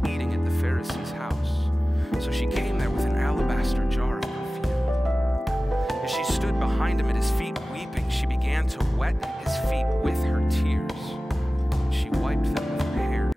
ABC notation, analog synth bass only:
X:1
M:4/4
L:1/8
Q:"Swing 16ths" 1/4=72
K:Am
V:1 name="Analog synth bass" clef=bass
E,,2 z D,,2 B,,, G,,, B,,, | E,,,2 z B,,,2 G,,, z A,,,- | A,,,2 z B,,,2 A,,, z A,,, | D,,2 z C,,2 A,,, z B,,, |]